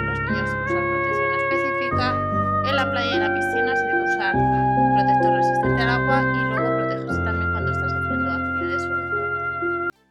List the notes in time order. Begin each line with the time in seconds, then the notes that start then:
Already playing: C#2 G#2 F4 G#4 A#4
0.28 G#3 C5
0.67 F4 C#5
1.11 G#4
1.52 F4
1.91 G1 D#5
2.32 G2
2.72 C#4 F5
3.12 F4 G5
3.53 A#4
3.93 F4
4.33 C2 G#5
4.77 C4
5.20 F4 C5
5.63 C2 C5
6.09 C4
6.57 E4 A#4 E5
7.09 F2 F5
7.60 C3
8.10 C4
8.61 F4
9.12 G#4
9.62 F4